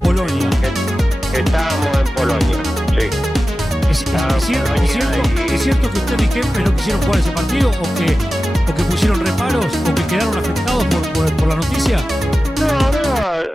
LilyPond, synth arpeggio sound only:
\new Staff \with { instrumentName = "Synth arpeggio sound" } { \time 4/4 \key cis \dorian \tempo 4 = 127 cis'16 cis''16 cis'16 cis'16 e'16 e'16 cis''16 gis'16 ais'16 cis'16 cis'16 gis'16 dis'16 e'16 cis'16 gis'16 | cis'16 ais'16 cis'16 cis'16 dis'16 dis'16 cis'16 gis'16 cis'16 ais'16 gis'16 gis'16 ais16 gis16 dis'16 cis''16 | cis'16 cis''16 cis'16 cis'16 e'16 e'16 cis''16 gis'16 ais'16 cis'16 cis'16 gis'16 dis'16 e'16 cis'16 gis'16 | cis'16 ais'16 dis'16 cis'16 dis'16 dis'16 cis'16 gis'16 cis'16 ais'16 cis'16 cis'16 dis'16 dis'16 dis'16 gis'16 |
cis'16 cis''16 cis'16 cis'16 e'16 e'16 cis''16 gis'16 ais'16 cis'16 cis'16 gis'16 dis'16 e'16 cis'16 gis'16 | cis'16 ais'16 dis'16 cis'16 dis'16 dis'16 cis'16 gis'16 cis'16 ais'16 cis'16 cis'16 dis'16 dis'16 dis'16 gis'16 | cis'16 cis''16 cis'16 cis'16 e'16 e'16 cis''16 gis'16 ais'16 cis'16 cis'16 gis'16 dis'16 e'16 cis'16 gis'16 | }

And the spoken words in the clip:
Polonia. Eh, Estábamos en Polonia, sí. ¿Es, es- estaba en es cier- Polonia es cierto, y- ¿Es cierto que usted y Kempes no quisieron jugar ese partido o que o que pusieron reparos o que quedaron afectados por, por, por la noticia? No, no,